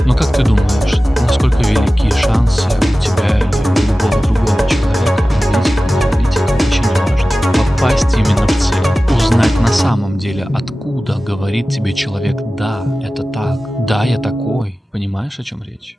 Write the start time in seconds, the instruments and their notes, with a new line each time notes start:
Already playing: ambient pad C#4 G#4 F#5
0.10 analog synth bass C#2, synth arpeggio sound C#4, shaker
0.22 analog synth bass C#2, synth arpeggio sound G#4, open hi-hat
0.34 analog synth bass G#1, synth arpeggio sound C#5, cross-stick, shaker
0.46 synth arpeggio sound C#4, kick, shaker
0.58 analog synth bass C#2, synth arpeggio sound B3, cross-stick, shaker
0.69 analog synth bass C#2, synth arpeggio sound G#4, open hi-hat
0.81 analog synth bass G#1, synth arpeggio sound C#5, shaker
0.93 synth arpeggio sound G#4, kick, cross-stick, shaker
1.05 analog synth bass C#2, synth arpeggio sound C#4, shaker
1.16 analog synth bass C#2, synth arpeggio sound G#4, cross-stick, open hi-hat
1.28 analog synth bass C#2, synth arpeggio sound C#5, shaker
1.40 synth arpeggio sound C#5, kick, shaker
1.52 analog synth bass C#2, synth arpeggio sound B3, cross-stick, shaker
1.64 analog synth bass G#1, synth arpeggio sound G#4, open hi-hat
1.76 analog synth bass C#2, synth arpeggio sound C#4, cross-stick, shaker
1.87 synth arpeggio sound G#4, kick, shaker
1.99 analog synth bass C#2, synth arpeggio sound C#4, shaker
2.11 analog synth bass C#2, synth arpeggio sound G#4, cross-stick, open hi-hat
2.23 analog synth bass G#1, synth arpeggio sound C#5, shaker
2.34 synth arpeggio sound C#4, ambient pad F#4, kick, mid tom, shaker
2.47 analog synth bass F#2, synth arpeggio sound A#3, shaker
2.53 ambient pad C#5
2.58 analog synth bass F#2, synth arpeggio sound G#4, ambient pad G#5, cross-stick, open hi-hat
2.70 analog synth bass F#1, synth arpeggio sound C#5, shaker
2.82 synth arpeggio sound G#4, kick, cross-stick, snare, shaker
2.86 ambient pad A#5
2.94 analog synth bass F#2, synth arpeggio sound C#4, mid tom, shaker
3.05 analog synth bass F#2, synth arpeggio sound G#4, open hi-hat
3.17 analog synth bass F#2, synth arpeggio sound C#5, cross-stick, shaker
3.29 synth arpeggio sound C#5, kick, shaker
3.41 analog synth bass F#2, synth arpeggio sound A#3, cross-stick, shaker
3.53 analog synth bass F#1, synth arpeggio sound G#4, open hi-hat, mid tom
3.65 analog synth bass F#2, synth arpeggio sound C#4, shaker
3.76 synth arpeggio sound G#4, kick, cross-stick, snare, shaker
3.88 analog synth bass F#2, synth arpeggio sound C#4, shaker
4.00 analog synth bass F#2, synth arpeggio sound G#4, cross-stick, open hi-hat
4.12 analog synth bass F#1, synth arpeggio sound C#5, mid tom, shaker
4.23 synth arpeggio sound C#4, kick, shaker
4.35 analog synth bass F#2, synth arpeggio sound A#3, cross-stick, shaker
4.47 analog synth bass F#2, synth arpeggio sound G#4, open hi-hat
4.59 analog synth bass F#1, synth arpeggio sound C#5, cross-stick, shaker
4.71 synth arpeggio sound G#4, kick, snare, mid tom, shaker
4.83 analog synth bass F#2, synth arpeggio sound C#4, shaker
4.94 analog synth bass F#2, synth arpeggio sound G#4, cross-stick, open hi-hat
5.06 analog synth bass F#2, synth arpeggio sound C#5, shaker
5.18 synth arpeggio sound C#5, kick, cross-stick, shaker
5.30 analog synth bass F#2, synth arpeggio sound A#3, snare, mid tom, shaker
5.42 analog synth bass F#1, synth arpeggio sound G#4, open hi-hat
5.54 analog synth bass F#2, synth arpeggio sound C#4, cross-stick, shaker
5.65 synth arpeggio sound G#4, kick, snare, shaker
5.77 analog synth bass F#2, synth arpeggio sound C#4, cross-stick, shaker
5.89 analog synth bass F#2, synth arpeggio sound G#4, open hi-hat, mid tom
6.01 analog synth bass F#1, synth arpeggio sound C#5, shaker
6.12 synth arpeggio sound C#4, kick, cross-stick, shaker
6.25 analog synth bass F#2, synth arpeggio sound A#3, shaker
6.36 analog synth bass F#2, synth arpeggio sound G#4, cross-stick, open hi-hat
6.48 analog synth bass F#1, synth arpeggio sound C#5, mid tom, shaker
6.60 synth arpeggio sound G#4, kick, snare, shaker
6.72 analog synth bass F#2, synth arpeggio sound C#4, cross-stick, shaker
6.83 analog synth bass F#2, synth arpeggio sound G#4, open hi-hat
6.95 analog synth bass F#2, synth arpeggio sound C#5, cross-stick, shaker
7.07 synth arpeggio sound C#5, kick, mid tom, shaker
7.19 analog synth bass F#2, synth arpeggio sound A#3, shaker
7.31 analog synth bass F#1, synth arpeggio sound G#4, cross-stick, open hi-hat
7.43 analog synth bass F#2, synth arpeggio sound C#4, shaker
7.54 synth arpeggio sound G#4, kick, cross-stick, snare, shaker
7.66 analog synth bass F#2, synth arpeggio sound C#4, mid tom, shaker
7.78 analog synth bass F#2, synth arpeggio sound G#4, open hi-hat
7.90 analog synth bass F#1, synth arpeggio sound C#5, cross-stick, shaker
8.01 synth arpeggio sound C#4, kick, shaker
8.13 analog synth bass F#2, synth arpeggio sound A#3, cross-stick, shaker
8.25 analog synth bass F#2, synth arpeggio sound G#4, open hi-hat, mid tom
8.37 analog synth bass F#1, synth arpeggio sound C#5, shaker
8.49 synth arpeggio sound G#4, kick, cross-stick, snare, shaker
8.61 analog synth bass F#2, synth arpeggio sound C#4, shaker
8.72 analog synth bass F#2, synth arpeggio sound G#4, cross-stick, open hi-hat
8.84 analog synth bass F#2, synth arpeggio sound C#5, mid tom, shaker
8.96 synth arpeggio sound C#5, kick, shaker
9.08 analog synth bass F#2, synth arpeggio sound A#3, cross-stick, snare, shaker
9.20 analog synth bass F#1, synth arpeggio sound E4, open hi-hat
9.32 analog synth bass F#2, synth arpeggio sound G#3, cross-stick, shaker
9.43 synth arpeggio sound D#4, kick, snare, mid tom, shaker
9.55 analog synth bass F#2, synth arpeggio sound C#4, shaker
9.67 analog synth bass F#2, synth arpeggio sound G#4, cross-stick, open hi-hat
9.79 analog synth bass F#2, synth arpeggio sound C#4, shaker
9.90 analog synth pad C#3 C#4 E4 G#4 G#5, ambient pad C#4, mid tom, crash, downlifter
10.12 ambient pad G#4
10.28 ambient pad E5
10.50 mid tom
11.09 mid tom
11.68 mid tom
12.27 mid tom
12.86 mid tom
13.45 mid tom
13.68 analog synth pad A#4
14.04 mid tom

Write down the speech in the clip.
Но как ты думаешь, насколько велики шансы у тебя или у любого другого человека, аналитика, не аналитика, вообще не важно, попасть именно в цель, узнать на самом деле, откуда говорит тебе человек, да, это так, да, я такой, Понимаешь, о чем речь?